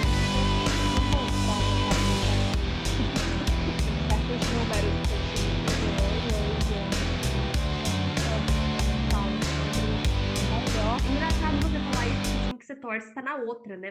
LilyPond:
<<
  \new Staff \with { instrumentName = "Lead electric guitar" } { \time 4/4 \key e \minor \tempo 4 = 96 b'2.~ b'8 r8 | r1 | r1 | r1 |
r1 | }
  \new Staff \with { instrumentName = "Overdriven electric guitar" } { \time 4/4 \key e \minor <g b d' g' b'>2~ <g b d' g' b'>8 <g b d' g' b'>8 <g b d' g' b'>4 | <e b e' g' b'>4. <e b e' g' b'>4. <e b e' g' b'>4 | <e b e' g' b'>4. <e b e' g' b'>4. <e b e' g' b'>4 | <d fis a d' fis' c''>4. <d fis a d' fis' c''>4. <d fis a d' fis' c''>4 |
<g b d' g' b'>4. <g b d' g' b'>4. <g b d' g' b'>4 | }
  \new Staff \with { instrumentName = "Distorted electric guitar" } { \clef bass \time 4/4 \key e \minor <g, d g>2 <g, d g>2 | <e, b, e>1 | <e, b, e>1 | <d a d'>1 |
<g, d g>1 | }
  \new Staff \with { instrumentName = "Overdriven electric guitar" } { \clef bass \time 4/4 \key e \minor <g, d g>2.~ <g, d g>8 <g, d g>8 | r1 | r1 | r1 |
r1 | }
  \new Staff \with { instrumentName = "Fingered electric bass" } { \clef bass \time 4/4 \key e \minor g,,8 g,,8 g,,8 g,,8 g,,8 g,,8 g,,8 g,,8 | e,,8 g,,8 e,,8 e,,8 d,4 e,,8 e,,8 | e,,8 g,,8 e,,8 e,,8 d,4 e,,8 c,8 | d,8 fis,8 d,8 d,8 c,4 d,8 a,,8 |
g,,8 b,,8 g,,8 g,,8 e,,4 g,,8 g,,8 | }
  \new DrumStaff \with { instrumentName = "Drums" } \drummode { \time 4/4 <hho bd>4 <hho sn>8 bd16 bd16 <hho bd>4 <hho sn>4 | <hh bd>8 hh8 <hh sn>8 <hh bd>8 <hh bd>8 <hh bd>8 <hh sn>8 hh8 | <hh bd>8 hh8 <hh sn>8 <hh bd>8 <hh bd>8 <hh bd>8 <hh sn>8 hh8 | <hh bd>8 hh8 <hh sn>8 <hh bd>8 <hh bd>8 <hh bd>8 <hh sn>8 hh8 |
<hh bd>8 hh8 <hh sn>8 <hh bd>8 <hh bd>8 <hh bd>8 <hh sn>8 hh8 | }
>>